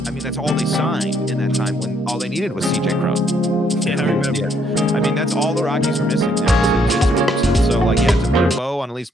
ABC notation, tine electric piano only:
X:1
M:4/4
L:1/16
Q:"Swing 16ths" 1/4=112
K:Bbdor
V:1 name="Tine electric piano"
z3 [E,G,B,CG]2 [E,G,B,CG] z8 z2 | z3 [F,A,CDA]2 [F,A,CDA]8- [F,A,CDA] [F,A,CDF] z | z3 [E,A,B,DA]2 [E,A,B,DA] z4 z [E,A,B,DB]3 [F,A,B,DA]2 | [B,DFAd]3 [B,DFAd]2 [B,DFAd]8- [B,DFAd] [B,DFAc] z |]